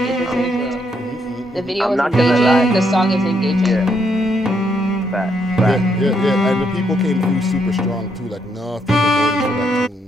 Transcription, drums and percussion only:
0.32 frame drum
0.93 frame drum
2.13 frame drum
2.71 frame drum
3.87 frame drum
4.46 frame drum
5.58 frame drum
6.13 frame drum
7.23 frame drum
7.79 frame drum
8.89 frame drum
9.45 frame drum

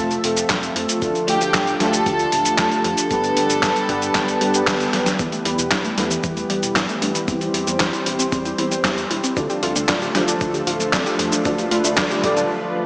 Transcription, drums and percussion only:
0.11 closed hi-hat, cabasa
0.24 closed hi-hat
0.37 closed hi-hat, cabasa
0.50 kick, snare, clap, closed hi-hat, cabasa
0.63 closed hi-hat, cabasa
0.76 closed hi-hat
0.89 closed hi-hat, cabasa
1.02 kick, closed hi-hat, cabasa
1.15 closed hi-hat, cabasa
1.28 closed hi-hat
1.41 closed hi-hat, cabasa
1.54 kick, snare, clap, closed hi-hat, cabasa
1.67 closed hi-hat, cabasa
1.80 snare, closed hi-hat
1.93 closed hi-hat, cabasa
2.06 kick, closed hi-hat, cabasa
2.19 closed hi-hat, cabasa
2.32 closed hi-hat
2.45 closed hi-hat, cabasa
2.58 kick, snare, clap, closed hi-hat, cabasa
2.71 closed hi-hat, cabasa
2.84 closed hi-hat
2.98 closed hi-hat, cabasa
3.11 kick, closed hi-hat, cabasa
3.24 closed hi-hat, cabasa
3.37 closed hi-hat
3.50 closed hi-hat, cabasa
3.63 kick, snare, clap, closed hi-hat, cabasa
3.76 closed hi-hat, cabasa
3.89 kick, closed hi-hat
4.02 closed hi-hat, cabasa
4.15 kick, snare, clap, closed hi-hat, cabasa
4.28 closed hi-hat, cabasa
4.41 closed hi-hat
4.54 closed hi-hat, cabasa
4.67 kick, snare, clap, closed hi-hat, cabasa
4.80 closed hi-hat, cabasa
4.93 snare, closed hi-hat
5.06 snare, closed hi-hat, cabasa
5.19 kick, closed hi-hat, cabasa
5.32 closed hi-hat, cabasa
5.45 closed hi-hat
5.59 closed hi-hat, cabasa
5.72 kick, snare, clap, closed hi-hat, cabasa
5.85 closed hi-hat, cabasa
5.98 snare, closed hi-hat
6.11 closed hi-hat, cabasa
6.24 kick, closed hi-hat, cabasa
6.37 closed hi-hat, cabasa
6.50 closed hi-hat
6.63 closed hi-hat, cabasa
6.76 kick, snare, clap, closed hi-hat, cabasa
6.89 closed hi-hat, cabasa
7.02 closed hi-hat
7.15 closed hi-hat, cabasa
7.28 kick, closed hi-hat, cabasa
7.41 closed hi-hat, cabasa
7.54 closed hi-hat
7.67 closed hi-hat, cabasa
7.80 kick, snare, clap, closed hi-hat, cabasa
7.93 closed hi-hat, cabasa
8.06 closed hi-hat
8.19 closed hi-hat, cabasa
8.32 kick, closed hi-hat, cabasa
8.45 closed hi-hat, cabasa
8.58 closed hi-hat
8.72 closed hi-hat, cabasa
8.85 kick, snare, clap, closed hi-hat, cabasa
8.98 closed hi-hat, cabasa
9.11 closed hi-hat
9.24 closed hi-hat, cabasa
9.37 kick, closed hi-hat, cabasa
9.50 closed hi-hat, cabasa
9.63 closed hi-hat
9.76 closed hi-hat, cabasa
9.89 kick, snare, clap, closed hi-hat, cabasa
10.02 closed hi-hat, cabasa
10.15 snare, closed hi-hat
10.28 closed hi-hat, cabasa
10.41 kick, closed hi-hat, cabasa
10.54 closed hi-hat, cabasa
10.67 closed hi-hat
10.80 closed hi-hat, cabasa
10.93 kick, snare, clap, closed hi-hat, cabasa
11.06 closed hi-hat, cabasa
11.19 closed hi-hat
11.32 closed hi-hat, cabasa
11.45 kick, closed hi-hat, cabasa
11.58 closed hi-hat, cabasa
11.71 closed hi-hat
11.84 closed hi-hat, cabasa
11.98 kick, snare, clap, closed hi-hat, cabasa
12.11 closed hi-hat, cabasa
12.24 kick, closed hi-hat
12.37 closed hi-hat, cabasa

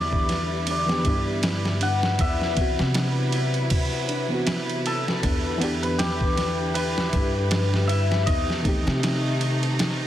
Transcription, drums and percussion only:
0.13 kick
0.29 snare, ride
0.67 ride
0.89 snare
1.05 kick, ride
1.43 snare, ride
1.65 snare
1.81 ride
2.03 snare
2.19 kick, ride
2.42 snare
2.57 kick, ride
2.79 snare
2.94 snare, ride
3.32 ride
3.54 ride
3.70 kick, ride
4.09 ride
4.47 snare, ride
4.69 ride
4.86 ride
5.08 snare
5.23 kick, ride
5.61 ride
5.83 ride
5.99 snare, ride
6.21 kick
6.37 snare, ride
6.75 ride
6.98 snare
7.13 kick, ride
7.51 snare, ride
7.74 snare
7.89 ride
8.12 snare
8.27 kick, ride
8.50 snare
8.65 kick, ride
8.88 snare
9.03 snare, ride
9.41 ride
9.63 ride
9.79 snare, ride

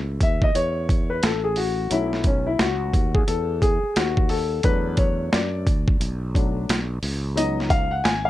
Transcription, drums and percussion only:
0.21 kick, closed hi-hat
0.42 kick
0.55 closed hi-hat
0.89 kick, closed hi-hat
1.23 snare, closed hi-hat
1.56 open hi-hat
1.91 closed hi-hat
2.13 snare
2.24 kick, closed hi-hat
2.59 snare, closed hi-hat
2.94 kick, closed hi-hat
3.15 kick
3.28 closed hi-hat
3.62 kick, closed hi-hat
3.96 snare, closed hi-hat
4.17 kick
4.29 open hi-hat
4.63 kick, closed hi-hat
4.97 kick, closed hi-hat
5.33 snare, closed hi-hat
5.67 kick, closed hi-hat
5.88 kick
6.01 closed hi-hat
6.35 kick, closed hi-hat
6.69 snare, closed hi-hat
7.03 open hi-hat
7.37 closed hi-hat
7.60 snare
7.70 kick, closed hi-hat
8.05 snare, closed hi-hat

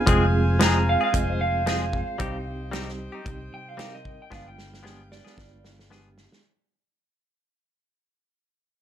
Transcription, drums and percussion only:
0.07 kick, closed hi-hat
0.60 snare, closed hi-hat
1.14 kick, closed hi-hat
1.67 snare, closed hi-hat
1.93 kick
2.20 kick, closed hi-hat
2.73 snare, closed hi-hat
2.88 snare
3.26 kick, closed hi-hat
3.79 snare, closed hi-hat
4.05 kick
4.32 kick, snare
4.59 snare
4.74 snare
4.86 snare
5.12 snare
5.26 snare
5.38 kick, snare
5.65 snare
5.79 snare
5.91 snare
6.18 snare
6.32 snare

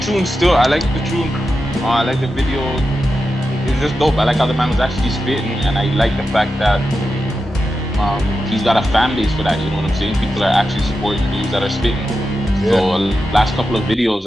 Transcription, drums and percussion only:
0.19 ride
0.44 kick, ride
0.83 kick, ride
1.09 ride
1.48 kick, ride
1.73 snare, ride
2.13 ride
2.39 kick, ride
2.78 kick, ride
3.03 kick, ride
3.42 ride
3.68 kick, ride
4.07 kick, ride
4.33 snare, ride
4.72 kick, ride
4.98 kick, ride
5.38 ride
5.62 kick, ride
6.01 kick, ride
6.27 ride
6.66 kick, ride
6.91 snare, ride
7.30 ride
7.55 kick, ride
7.94 kick, ride
8.19 kick, ride
8.59 ride
8.85 kick, ride
9.24 kick, ride
9.49 snare, ride
9.88 kick, ride
10.14 kick, ride
10.54 ride
10.79 kick, ride
11.18 kick, ride
11.33 snare
11.44 ride
11.82 kick, ride
12.08 snare, ride
12.47 kick, ride
12.73 ride
13.11 kick, ride
13.36 kick, ride
13.76 ride
13.91 snare

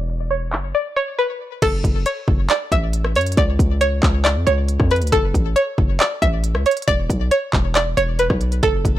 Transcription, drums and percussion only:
0.10 closed hi-hat
0.31 closed hi-hat
0.53 clap
1.62 kick, closed hi-hat, crash
1.84 kick, closed hi-hat
2.06 closed hi-hat
2.28 kick
2.50 clap, closed hi-hat
2.72 kick, closed hi-hat
2.93 closed hi-hat
3.04 cross-stick
3.16 closed hi-hat
3.21 closed hi-hat
3.26 closed hi-hat
3.32 closed hi-hat
3.37 kick, closed hi-hat
3.59 kick, closed hi-hat
3.81 closed hi-hat
4.03 kick, clap
4.25 clap, closed hi-hat
4.47 closed hi-hat
4.68 closed hi-hat
4.80 kick, cross-stick
4.91 closed hi-hat
4.96 closed hi-hat
5.02 closed hi-hat
5.07 closed hi-hat
5.12 kick, closed hi-hat
5.34 kick, closed hi-hat
5.56 closed hi-hat
5.78 kick
6.00 clap, closed hi-hat
6.22 kick, closed hi-hat
6.44 closed hi-hat
6.55 cross-stick
6.66 closed hi-hat
6.71 closed hi-hat
6.77 closed hi-hat
6.82 closed hi-hat
6.88 kick, closed hi-hat
7.10 kick, closed hi-hat
7.31 closed hi-hat
7.53 kick, clap
7.75 clap, closed hi-hat
7.97 closed hi-hat
8.19 closed hi-hat
8.30 kick, cross-stick
8.41 closed hi-hat, open hi-hat
8.52 closed hi-hat
8.63 kick, closed hi-hat
8.85 kick, closed hi-hat

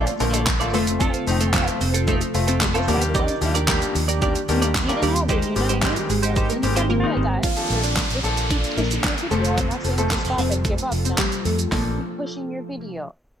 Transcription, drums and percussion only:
0.07 closed hi-hat, shaker
0.20 open hi-hat, shaker
0.34 closed hi-hat, shaker
0.46 kick, snare, clap, shaker
0.61 closed hi-hat, shaker
0.74 open hi-hat, shaker
0.87 closed hi-hat, shaker
1.01 kick, shaker
1.14 closed hi-hat, shaker
1.27 open hi-hat, shaker
1.41 closed hi-hat, shaker
1.53 kick, snare, clap, shaker
1.68 closed hi-hat, shaker
1.81 open hi-hat, shaker
1.94 closed hi-hat, shaker
2.08 kick, shaker
2.21 closed hi-hat, shaker
2.35 open hi-hat, shaker
2.48 closed hi-hat, shaker
2.61 kick, snare, clap, shaker
2.75 closed hi-hat, shaker
2.88 open hi-hat, shaker
3.02 closed hi-hat, shaker
3.15 kick, shaker
3.28 closed hi-hat, shaker
3.42 open hi-hat, shaker
3.55 closed hi-hat, shaker
3.68 kick, snare, clap, shaker
3.82 closed hi-hat, shaker
3.95 open hi-hat, shaker
4.09 closed hi-hat, shaker
4.22 kick, shaker
4.35 closed hi-hat, shaker
4.49 open hi-hat, shaker
4.62 closed hi-hat, shaker
4.75 kick, snare, clap, shaker
4.89 closed hi-hat, shaker
5.03 open hi-hat, shaker
5.16 closed hi-hat, shaker
5.29 kick, shaker
5.42 closed hi-hat, shaker
5.56 open hi-hat, shaker
5.69 closed hi-hat, shaker
5.82 kick, snare, clap, shaker
5.96 closed hi-hat, shaker
6.10 open hi-hat, shaker
6.23 closed hi-hat, shaker
6.36 kick, shaker
6.50 closed hi-hat, shaker
6.63 open hi-hat, shaker
6.77 closed hi-hat, shaker
7.43 kick, closed hi-hat, shaker
7.57 closed hi-hat, shaker
7.70 shaker
7.83 closed hi-hat, shaker
7.96 kick, snare, clap, closed hi-hat, shaker
8.10 closed hi-hat, shaker
8.24 shaker
8.37 closed hi-hat, shaker
8.51 kick, closed hi-hat, shaker
8.64 closed hi-hat, shaker
8.78 shaker
8.91 closed hi-hat, shaker
9.04 kick, snare, clap, closed hi-hat, shaker
9.18 closed hi-hat, shaker
9.31 shaker
9.45 closed hi-hat, shaker
9.58 kick, closed hi-hat, shaker
9.71 closed hi-hat, shaker
9.85 open hi-hat, shaker
9.98 closed hi-hat, shaker
10.11 kick, snare, clap, closed hi-hat, shaker
10.25 closed hi-hat, shaker
10.38 open hi-hat, shaker
10.52 closed hi-hat, shaker
10.65 kick, closed hi-hat, shaker
10.78 closed hi-hat, shaker
10.92 open hi-hat, shaker
11.05 closed hi-hat, shaker
11.18 kick, snare, clap, closed hi-hat, shaker
11.32 closed hi-hat, shaker
11.45 open hi-hat, shaker
11.59 closed hi-hat, shaker
11.72 kick, snare, open hi-hat

